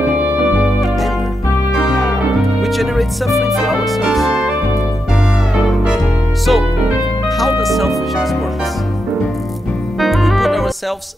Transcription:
Already playing: D2 D5
0.06 D3 C4 F4 G#4
0.38 G3 B3 D4 F4 B4
0.51 G1 G3 B3 F4
0.55 G#4
0.83 F4
0.97 G3 B3 F4 G#4
1.43 C2 C3 G3 A#3 D#4 G4
1.73 G3 C4 D4 D#4 A#4 C5 G5
1.89 C3 G3 A#3 D#4
2.20 G3 C4 D4 D#4 A4 A#4
2.30 G1 A4
2.34 C3 G3 A#3 D#4 A#4
2.81 C3 G3 A#3 D#4
2.94 A#1
3.10 G#1
3.25 A1 A2 G3 C4 D#4 D5
3.56 D#4 A4 C5 G5
3.71 A2 G3 C4 D#4 A4
4.02 A3 C4 D4 F#4 A4 A#4 C5 A5
4.13 D2 A#4
4.18 D3 A3 C4 F#4 C5
4.49 D5
4.62 G#1 D3 A3 C4 F#4
5.08 G1 G3 D4 F4 G4 A#4 F5
5.54 G3 A#3 D4 F4 A4 A#4
5.84 E4 G#4 A#4 D5 E5
5.99 E1 E3 D4 F4 G#4
6.46 E3 D4 F4 G#4 B4
6.77 G3 A3 C4 D#4 A4 A#4
6.90 A1 A2 G3 C4 D#4 C5
7.23 D#5
7.37 A2 G3 C4 D#4
7.69 F#3 A3 C4 D#4 A4
7.82 D2 D3 F#3 C4
7.87 D#4
8.13 D#4 C5 D5 F#5
8.29 D3 F#3 C4 D#4
8.59 F4 A#4 D5 G5
8.74 G1 G2 F3 A#3 D4
9.05 G3 A#3 D4 F4 A4, muted upright bass stroke
9.20 A1 G2 F3 A#3 D4
9.66 A#1 G2 F3 A#3 D4
9.98 G3 A#3 D4 D#4 F4 C5, muted upright bass stroke
10.11 G1 G2 F3 A#3 D4 F4
10.30 G4
10.42 D4, muted upright bass stroke
10.57 A1 F3 A3 C4 D#4 G4

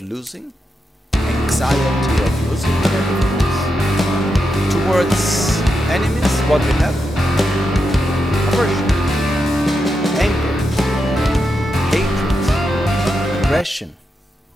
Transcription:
1.13 D1 D2 A2 D3, kick, open hi-hat
1.52 D1 D2 A2, open hi-hat
1.63 snare
1.69 C2 C3 G3 C4, snare, open hi-hat
2.08 D1 D2 A2 D3, open hi-hat
2.18 kick
2.26 D1 D2 A2, kick, open hi-hat
2.64 F1 F2 C3 F3, open hi-hat
2.82 G1 G2 D3 G3, snare, open hi-hat
3.21 kick, open hi-hat
3.39 F1 F2 C3 F3, kick, open hi-hat
3.78 G1 G2 D3 G3, open hi-hat
3.98 snare, open hi-hat
4.35 F1 F2 C3 F3, kick, open hi-hat
4.54 G1 G2 D3 G3, open hi-hat
4.93 open hi-hat
5.10 G#1 G#2 D#3 G#3, snare, open hi-hat
5.48 A1 A2 E3 A3, kick, open hi-hat
5.66 D1 D2 A2 D3, kick, open hi-hat
6.04 D1 D2 A2, open hi-hat
6.22 C2 C3 G3 C4, snare, open hi-hat
6.59 D1 D2 A2 D3, open hi-hat
6.71 kick
6.79 D1 D2 A2, kick, open hi-hat
7.16 F1 F2 C3 F3, open hi-hat
7.36 G1 G2 D3 G3, snare, open hi-hat
7.76 kick, open hi-hat
7.88 snare
7.93 F1 F2 C3 F3, kick, open hi-hat
8.32 G1 G2 D3 G3, open hi-hat
8.51 snare, open hi-hat
8.89 F1 F2 C3 F3, kick, open hi-hat
9.08 D2 D3 A3 D4, open hi-hat
9.46 open hi-hat
9.66 snare
9.85 snare
10.04 snare
10.14 snare
10.20 D1 D2 A2 D3, kick, open hi-hat
10.59 D1 D2 A2, open hi-hat
10.71 snare
10.77 C2 C3 G3 C4 A4, snare, open hi-hat
10.99 D5
11.16 D1 D2 A2 D3 A4 C5 E5, open hi-hat
11.26 kick
11.35 D1 D2 A2 A4, kick, open hi-hat
11.73 F1 F2 C3 F3, open hi-hat
11.91 G1 G2 D3 G3, snare, open hi-hat
12.30 kick, open hi-hat
12.41 snare
12.48 F1 F2 C3 F3 F5, kick, open hi-hat
12.68 C5
12.86 G1 G2 D3 G3 F5, open hi-hat
12.98 snare
13.05 F5, snare, open hi-hat
13.25 C5
13.44 F1 F2 C3 F3 F5, kick, open hi-hat

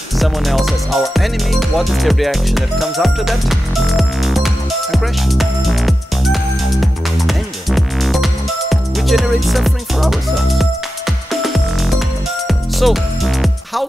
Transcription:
Already playing: downlifter
0.11 F1, closed hi-hat, cabasa
0.21 F1, kick, closed hi-hat, cabasa
0.34 open hi-hat, cabasa
0.45 open hi-hat
0.58 G1 C5, closed hi-hat, cabasa
0.68 kick, clap, closed hi-hat, cabasa
0.82 cabasa
0.92 F5, open hi-hat
1.05 closed hi-hat, cabasa
1.16 F1, kick, closed hi-hat, cabasa
1.29 cabasa
1.39 open hi-hat
1.52 C5, closed hi-hat, cabasa
1.63 F1 C5, kick, clap, closed hi-hat, cabasa
1.76 cabasa
1.87 C2, open hi-hat
2.00 closed hi-hat, cabasa
2.10 kick, closed hi-hat, cabasa
2.24 cabasa
2.34 F1, open hi-hat
2.47 closed hi-hat, cabasa
2.57 F1, kick, clap, cabasa
2.71 E5, cabasa
2.81 open hi-hat
2.94 F5, closed hi-hat, cabasa
3.05 F1 F5, kick, closed hi-hat, cabasa
3.18 cabasa
3.28 clap, open hi-hat
3.41 F1, closed hi-hat, cabasa
3.52 kick, clap, closed hi-hat, cabasa
3.65 cabasa
3.75 F1 E5, open hi-hat
3.89 closed hi-hat, cabasa
3.99 C2, kick, closed hi-hat, cabasa
4.12 open hi-hat, cabasa
4.23 open hi-hat
4.36 C#2 C5, closed hi-hat, cabasa
4.46 kick, clap, closed hi-hat, cabasa
4.60 cabasa
4.70 E5, open hi-hat
4.83 closed hi-hat, cabasa
4.94 C2, kick, closed hi-hat, cabasa
5.07 cabasa
5.17 open hi-hat
5.30 closed hi-hat, cabasa
5.41 C2 E5, kick, clap, closed hi-hat, cabasa
5.54 E5, cabasa
5.64 A#1, open hi-hat
5.78 closed hi-hat, cabasa
5.88 kick, closed hi-hat, cabasa
6.02 cabasa
6.12 C2, open hi-hat
6.25 G5, closed hi-hat, cabasa
6.35 C2, kick, clap, closed hi-hat, cabasa
6.49 cabasa
6.59 C2, open hi-hat
6.72 closed hi-hat, cabasa
6.83 kick, closed hi-hat, cabasa
6.96 E2, cabasa
7.06 clap, open hi-hat
7.19 closed hi-hat, cabasa
7.30 kick, clap, closed hi-hat, cabasa
7.43 cabasa
7.54 open hi-hat
7.67 C2, closed hi-hat, cabasa
7.77 C2, kick, closed hi-hat, cabasa
7.90 open hi-hat, cabasa
8.01 open hi-hat
8.14 C#2 C5, closed hi-hat, cabasa
8.24 kick, clap, cabasa
8.38 cabasa
8.48 E5, open hi-hat
8.61 closed hi-hat, cabasa
8.72 C2, kick, closed hi-hat, cabasa
8.85 cabasa
8.95 open hi-hat
9.08 C5, closed hi-hat, cabasa
9.19 C2 C5, kick, clap, closed hi-hat, cabasa
9.32 cabasa
9.42 A#1, open hi-hat
9.56 closed hi-hat, cabasa
9.66 kick, closed hi-hat, cabasa
9.79 open hi-hat, cabasa
9.90 C2, open hi-hat
10.03 closed hi-hat, cabasa
10.13 C2, kick, clap, closed hi-hat, cabasa
10.27 E5, cabasa
10.37 C2, open hi-hat
10.50 E5, closed hi-hat, cabasa
10.61 E5, kick, closed hi-hat, cabasa
10.74 cabasa
10.84 clap, open hi-hat
10.97 closed hi-hat, cabasa
11.07 kick, clap, cabasa
11.21 cabasa
11.31 E5, snare, open hi-hat
11.45 snare, closed hi-hat, cabasa
11.55 F1, kick, closed hi-hat, crash, cabasa
11.68 open hi-hat, cabasa
11.79 open hi-hat
11.92 G1 C5, closed hi-hat, cabasa
12.02 kick, clap, closed hi-hat, cabasa
12.16 cabasa
12.26 F5, open hi-hat
12.39 closed hi-hat, cabasa
12.49 F1, kick, closed hi-hat, cabasa
12.63 cabasa
12.73 open hi-hat
12.86 closed hi-hat, cabasa
12.96 F1 E5, kick, clap, closed hi-hat, cabasa
13.10 E5, cabasa
13.20 C2, open hi-hat
13.34 closed hi-hat, cabasa
13.44 kick, closed hi-hat, cabasa
13.57 cabasa

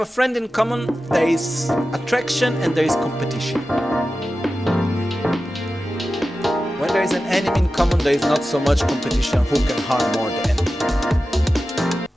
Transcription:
0.44 C3 D4 D#4 F4 A#4
0.64 D#3, open hi-hat
0.81 A#3
0.89 snare
1.06 D5
1.11 A#3 C4 D4 D#4 F4, open hi-hat
1.23 F5
1.55 open hi-hat
1.69 A#3 C4 D4 D#4 F4
1.78 snare
2.00 open hi-hat
2.22 G4
2.44 open hi-hat
2.58 open hi-hat
2.66 snare
2.89 A#3 C4 D4 D#4 F4, open hi-hat
3.33 open hi-hat
3.55 snare
3.69 A#3 C4 D4 D#4 F4
3.77 A#3 C4 D4 D#4 F4, snare, open hi-hat
3.91 A#3 C4 D4 D#4 F4
4.00 G2 G3 A#3 C4 F4 A4
4.22 open hi-hat
4.44 snare
4.51 C4
4.66 F3 G3 A3 A#3 C4, open hi-hat
5.11 open hi-hat
5.25 F3 G3 A3 A#3 C4
5.33 snare
5.55 open hi-hat
5.78 F3 D#4 G4 G#4
5.97 D#3, open hi-hat
6.14 open hi-hat
6.22 snare
6.44 D#4 F4 G4 G#4 A#4, open hi-hat
6.49 G#3
6.60 G5
6.89 D#4 F4 G4 G#4 A#4, open hi-hat
7.11 snare
7.33 snare, open hi-hat
7.47 D#4 F4 G4 G#4 A#4
7.55 C2 D4 F4 A#4, kick
7.78 G1, open hi-hat
7.91 kick, closed hi-hat
8.00 snare
8.10 F5, closed hi-hat
8.22 A#3 C4 D4 D#4 F4, open hi-hat
8.34 D5, cross-stick, closed hi-hat
8.66 C2, kick, cross-stick, open hi-hat
8.80 F2 A#3 C4 D4 D#4 F4, closed hi-hat
8.89 snare
9.03 closed hi-hat
9.11 G1, open hi-hat
9.25 closed hi-hat
9.33 C2, kick
9.55 G1, open hi-hat
9.69 open hi-hat
9.78 snare
9.91 closed hi-hat
10.00 A#3 C4 D4 D#4 F4, open hi-hat
10.14 cross-stick, closed hi-hat
10.44 C2, kick, cross-stick, open hi-hat
10.58 F2, closed hi-hat
10.66 snare
10.80 A#3 C4 D4 D#4 F4, closed hi-hat
10.89 G1 A#3 C4 D4 D#4 F4, snare, open hi-hat
11.02 A#3 C4 D4 D#4 F4, closed hi-hat
11.11 G1 A#3 C4 A4, kick
11.33 D2, open hi-hat
11.47 kick, closed hi-hat
11.55 snare
11.69 closed hi-hat
11.77 F3 G3 A3 A#3 C4, open hi-hat
11.91 cross-stick, closed hi-hat

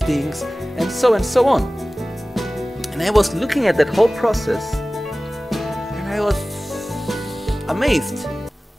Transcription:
0.00 E1 E3 G3 B3 E4 F#4 E5, kick, crash
0.21 shaker
0.40 G3 B3 E4 F#4 C#5, shaker
0.59 F#1 B3 E4 F#4, shaker
0.79 E3 G3 B3 E4 F#4 B4, snare, shaker
1.00 shaker
1.18 E1 G3 B3 E4 F#4 A4, kick, shaker
1.37 B3 E4 F#4, shaker
1.58 E2 G4, kick, shaker
1.77 B3 E4 F#4, shaker
1.97 A1 G3 B3 E4 F#4 A4, shaker
2.17 shaker
2.36 B1 E3 G3 B3 E4 F#4 B4, snare, shaker
2.56 B3 E4 F#4, shaker
2.76 C#2 G3 B3 E4 F#4
2.95 B3 E4 F#4, shaker
3.15 D2 D3 E3 A3 E4 A4 D5, kick, shaker
3.35 shaker
3.54 E3 A3 E4 A4
3.74 E2 A3 E4 A4, shaker
3.93 D3 E3 A3 E4 A4 B4, snare, shaker
4.14 shaker
4.33 D2 E3 A3 E4 A4, kick, shaker
4.53 A3 E4 A4, snare, shaker
4.73 D3 A4, kick, shaker
4.93 A3 E4 A4, shaker
5.05 C#5
5.11 D2 E3 A3 E4 B4, shaker
5.16 A4
5.32 shaker
5.51 D2 D3 E3 A3 E4 A4, snare, shaker
5.72 A3 E4 A4, shaker
5.90 C#2 E3 A3 E4
5.95 A4
6.12 shaker
6.31 G1 G3 B3 D4 A4 D5, kick, shaker
6.50 shaker
6.70 G3 B3 D4 A4 C#5, shaker
6.89 A1 D4 A4, shaker
6.93 B3
7.08 G3 B3 D4 B4, snare, shaker
7.12 A4
7.29 shaker
7.47 G1 G3 B3 D4 A4, kick
7.52 A4
7.67 B3 D4 A4, shaker
7.85 G2 B4, kick, shaker
8.07 B3 D4 A4, shaker
8.24 C#2 G3 B3 D5
8.29 D4 A4

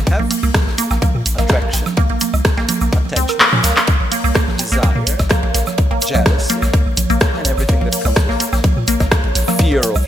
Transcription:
0.07 kick, ride, cowbell, shaker
0.19 A#1 A#3, high conga
0.31 A#3, closed hi-hat, open hi-hat, shaker
0.43 C2 A#3, high woodblock, shaker
0.54 kick, cross-stick, snare, ride, high conga, shaker
0.67 A#1, snare
0.78 A#3, closed hi-hat, ride, shaker
0.90 A#1 A#3, snare, cowbell, high woodblock, shaker
1.02 A#3, kick, ride, high conga, shaker
1.15 A#2
1.26 A#1, closed hi-hat, ride, shaker
1.38 A#1 A#3, snare, closed hi-hat, cowbell, high conga, high woodblock, shaker
1.49 A#3, kick, cross-stick, snare, ride, shaker
1.62 A#1 A#3, ride
1.73 A#1, snare, closed hi-hat, ride, cowbell, shaker
1.86 snare, high conga, high woodblock, shaker
1.97 A#3, kick, ride, shaker
2.09 A#1 A#3, ride
2.20 A#3, closed hi-hat, ride, high conga, shaker
2.34 C2, cowbell, high woodblock, shaker
2.45 kick, cross-stick, snare, ride, shaker
2.57 A#1 A#3, snare, closed hi-hat, cowbell
2.69 A#3, closed hi-hat, ride, high conga, shaker
2.81 A#1 A#3, high woodblock, shaker
2.92 kick, ride, shaker
3.05 high conga
3.16 C#2 C4, closed hi-hat, ride, shaker
3.28 A#4, closed hi-hat, high woodblock, shaker
3.40 A#3, clap, open hi-hat, cowbell, shaker
3.53 A#2 C#4, high conga
3.63 C#2 A#3, snare, closed hi-hat, ride, shaker
3.77 A#3, snare, clap, high woodblock, shaker
3.87 C#5, kick, ride, shaker
4.00 A#1, high conga
4.11 A#3, closed hi-hat, open hi-hat, shaker
4.24 C2 A#3, high woodblock, shaker
4.35 A#3, kick, cross-stick, snare, ride, shaker
4.48 A#1, snare, high conga
4.59 closed hi-hat, ride, cowbell, shaker
4.72 A#1 A#3, snare, high woodblock, shaker
4.83 A#3, kick, ride, high conga, shaker
4.96 A#2 A#3
5.07 A#1, closed hi-hat, ride, shaker
5.19 A#1, kick, snare, closed hi-hat, cowbell, high woodblock, shaker
5.29 A#3, kick, cross-stick, snare, ride, high conga, shaker
5.43 A#1 A#3, ride
5.54 A#1 A#3, snare, closed hi-hat, ride, shaker
5.66 snare, high conga, high woodblock, shaker
5.78 kick, ride, shaker
5.91 A#1 A#3, ride, cowbell
6.01 A#3, closed hi-hat, ride, shaker
6.14 C2 A#3, cowbell, high conga, high woodblock, shaker
6.26 kick, cross-stick, snare, ride, shaker
6.38 A#1, snare
6.49 A#3, closed hi-hat, ride, high conga, shaker
6.62 A#1 A#3, snare, high woodblock, shaker
6.73 A#3, kick, ride, shaker
6.86 A#1
6.97 A#1, closed hi-hat, ride, high conga, shaker
7.10 A#1 A#3, closed hi-hat, high woodblock, shaker
7.21 A#3, kick, cross-stick, snare, ride, cowbell, shaker
7.34 A#3, snare, high conga
7.45 A#1, closed hi-hat, ride, shaker
7.57 G#1, snare, high woodblock, shaker
7.68 A#3, kick, ride, shaker
7.81 A#1 A#3, high conga
7.92 A#3, closed hi-hat, open hi-hat, shaker
8.05 C2, high woodblock, shaker
8.16 kick, cross-stick, snare, ride, high conga, shaker
8.29 A#1 A#3, snare
8.40 A#3, closed hi-hat, ride, shaker
8.52 A#1 A#3, snare, cowbell, high woodblock, shaker
8.64 kick, ride, high conga, shaker
8.77 A#2
8.88 A#1 A#3, closed hi-hat, ride, shaker
9.00 A#1 A#3, kick, snare, closed hi-hat, cowbell, high conga, high woodblock, shaker
9.11 A#3, kick, cross-stick, snare, ride, shaker
9.24 A#1, ride
9.35 A#1, snare, closed hi-hat, ride, shaker
9.47 A#3, snare, high conga, high woodblock, shaker
9.59 A#3, kick, ride, shaker
9.72 A#1 A#3, ride
9.82 closed hi-hat, ride, cowbell, high conga, shaker
9.95 C2, cowbell, high woodblock, shaker

